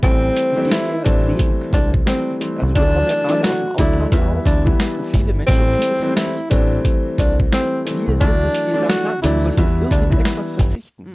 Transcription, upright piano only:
0.02 0.52 E3 medium
0.02 0.52 G3 medium
0.02 0.53 A3 medium
0.02 0.53 C4 loud
0.56 0.87 E3 loud
0.56 0.88 G3 medium
0.56 0.88 A3 medium
0.56 0.88 C4 loud
1.04 2.00 E3 loud
1.04 2.00 G3 medium
1.04 2.01 A3 medium
1.04 2.01 C4 loud
2.05 2.38 E3 medium
2.05 2.38 G3 medium
2.05 2.39 A3 medium
2.05 2.39 C4 medium
2.40 2.73 E3 medium
2.40 2.73 G3 medium
2.40 2.73 A3 medium
2.40 2.73 C4 medium
2.76 3.25 E3 medium
2.76 3.25 F#3 medium
2.76 3.26 A3 medium
2.76 3.26 D4 loud
3.27 3.59 E3 medium
3.27 3.60 F#3 medium
3.27 3.60 A3 medium
3.27 3.60 D4 loud
3.77 4.10 E3 medium
3.77 4.12 F#3 medium
3.77 4.12 A3 medium
3.77 4.12 D4 loud
4.12 4.61 E3 medium
4.12 4.61 G3 medium
4.12 4.62 B3 medium
4.12 4.62 E4 loud
4.64 5.42 E3 medium
4.64 5.42 G3 medium
4.64 5.42 B3 medium
4.64 5.43 E4 loud
5.48 5.97 E3 medium
5.48 5.98 G3 medium
5.48 5.98 A3 medium
5.48 5.98 C4 loud
6.01 6.33 E3 medium
6.01 6.33 G3 medium
6.01 6.33 A3 medium
6.01 6.34 C4 loud
6.50 7.46 E3 loud
6.50 7.46 G3 medium
6.50 7.46 A3 medium
6.50 7.46 C4 loud
7.51 7.84 E3 medium
7.51 7.84 G3 medium
7.51 7.84 A3 medium
7.51 7.84 C4 medium
7.85 8.18 E3 medium
7.85 8.18 G3 medium
7.85 8.19 A3 medium
7.85 8.19 C4 medium
8.22 8.71 E3 loud
8.22 8.71 F#3 medium
8.22 8.71 A3 medium
8.22 8.71 D4 medium
8.73 9.05 E3 loud
8.73 9.05 F#3 medium
8.73 9.05 A3 medium
8.73 9.06 D4 loud
9.23 9.55 E3 loud
9.23 9.57 F#3 medium
9.23 9.58 A3 medium
9.23 9.58 D4 loud
9.57 10.07 E3 loud
9.57 10.07 G3 medium
9.57 10.07 B3 medium
9.57 10.07 E4 loud
10.10 10.75 E3 medium
10.10 10.75 G3 medium
10.10 10.75 B3 medium
10.10 10.75 E4 loud

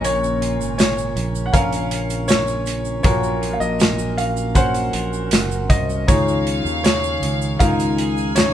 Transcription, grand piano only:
0.05 0.77 C#5 loud
0.78 1.48 C#5 medium
1.46 1.53 F#5 medium
1.54 2.31 F5 loud
2.28 3.02 C#5 loud
3.03 3.55 C#5 loud
3.53 3.61 F5 medium
3.60 4.19 D#5 loud
4.18 4.53 F5 loud
4.55 5.73 F#5 loud
5.70 6.09 D#5 medium
6.08 6.82 C#5 medium
6.84 7.62 C#5 medium
7.59 8.38 F5 loud
8.35 8.53 C#5 loud

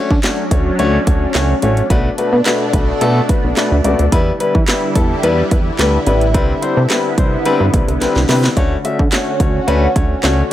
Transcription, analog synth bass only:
0.11 0.20 D3 loud
0.51 0.71 D2 loud
0.79 0.98 D2 loud
1.07 1.26 D2 loud
1.35 1.54 C#2 medium
1.62 1.82 A1 medium
1.90 2.09 B1 loud
2.33 2.42 B2 loud
2.73 2.93 B1 medium
3.01 3.21 B2 loud
3.44 3.53 B1 medium
3.72 3.81 D2 loud
3.85 3.95 C#2 loud
3.99 4.08 D2 medium
4.12 4.32 E2 loud
4.55 4.64 E3 loud
4.95 5.15 E2 loud
5.23 5.43 E2 loud
5.51 5.71 E2 medium
5.79 5.98 D2 medium
6.07 6.36 A1 loud
6.34 6.54 C2 loud
6.77 6.86 C3 loud
7.18 7.37 C2 medium
7.60 7.69 G2 medium
7.74 7.84 B1 medium
7.88 7.97 C2 loud
8.01 8.07 C2 soft
8.16 8.25 C2 medium
8.29 8.48 C3 loud
8.57 8.76 D2 loud
8.99 9.08 D3 loud
9.40 9.59 D2 loud
9.68 9.87 D2 loud
9.96 10.15 D2 loud
10.23 10.43 C#2 loud

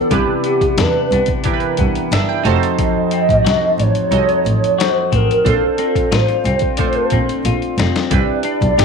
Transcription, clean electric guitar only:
0.00 0.11 C3 medium
0.00 1.45 E3 medium
0.00 0.45 B3 medium
0.00 0.78 D4 medium
0.12 2.52 C3 medium
0.46 1.12 B3 medium
0.79 2.11 D4 medium
1.13 1.78 B3 medium
1.46 2.52 E3 medium
1.79 2.52 B3 medium
2.13 2.52 D4 medium
2.46 2.78 F2 medium
2.79 5.46 F2 medium
3.12 4.82 C4 medium
3.45 4.77 F#4 medium
4.79 5.52 F#4 medium
5.12 5.79 C4 medium
5.79 6.45 C4 medium
6.12 7.44 F4 medium
6.45 7.12 C4 medium
6.79 8.19 A3 medium
7.12 7.78 C4 medium
7.46 8.19 F4 medium
7.79 8.44 C4 medium
8.45 8.85 D4 medium
8.78 8.85 G4 medium

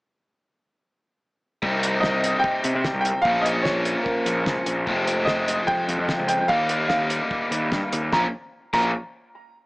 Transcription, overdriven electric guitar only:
1.62 3.24 C3 medium
1.62 3.24 G3 medium
1.62 3.25 C4 medium
1.62 3.25 D#4 medium
3.25 4.86 A#2 medium
3.25 4.88 F3 medium
3.25 4.87 A#3 loud
3.25 4.87 C#4 medium
4.87 6.48 F2 medium
4.87 6.49 C3 medium
4.87 6.50 F3 medium
4.87 6.49 G#3 medium
4.87 6.50 C4 medium
6.49 8.11 D#3 medium
6.49 8.12 G3 medium
6.49 8.12 A#3 medium
6.49 8.13 D#4 medium
8.13 8.25 A#2 medium
8.13 8.25 F3 medium
8.13 8.25 A#3 medium
8.13 8.25 C#4 medium
8.73 8.90 A#2 medium
8.73 8.90 F3 medium
8.73 8.90 A#3 medium
8.73 8.90 C#4 medium

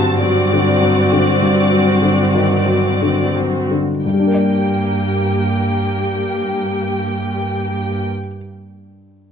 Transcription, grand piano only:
0.00 1.37 G2 soft
0.00 0.53 D3 soft
0.00 0.12 F#3 soft
0.00 0.23 G3 soft
0.23 0.69 F#3 soft
0.53 0.99 D3 soft
0.81 1.29 F#3 soft
1.12 1.60 D3 soft
1.42 4.00 G2 soft
1.72 2.21 F#3 soft
2.02 2.53 D3 soft
2.35 2.66 D#3 soft
2.66 3.21 F#3 soft
3.02 3.58 D3 soft
3.35 3.91 F#3 soft
3.71 4.04 D3 soft
4.06 8.07 G2 soft
4.13 8.14 G3 soft
4.19 8.20 D4 soft
4.27 8.28 A#4 soft
4.34 8.35 D5 soft

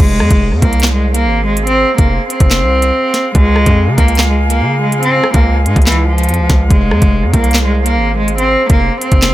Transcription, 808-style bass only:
0.00 0.22 F1 loud
0.20 0.30 F2 loud
0.31 0.53 F1 loud
0.52 0.62 F2 loud
0.62 1.27 C2 loud
1.25 1.85 G#1 loud
1.99 2.19 F1 loud
2.41 2.63 F1 loud
2.62 2.91 C2 loud
3.35 3.65 C#2 loud
3.66 3.89 F2 loud
3.87 3.97 C#3 loud
3.98 4.62 C#2 loud
4.61 5.21 C#3 loud
5.34 5.67 C#2 loud
5.66 5.76 G#2 loud
5.76 6.30 C#2 loud
6.29 6.41 F2 loud
6.39 6.49 C#2 loud
6.50 6.70 C#2 loud
6.71 6.93 F1 loud
6.92 7.02 F2 loud
7.02 7.25 F1 loud
7.23 7.33 F2 loud
7.34 7.98 C2 loud
7.96 8.56 G#1 loud
8.70 8.90 F1 loud
9.12 9.33 F1 loud

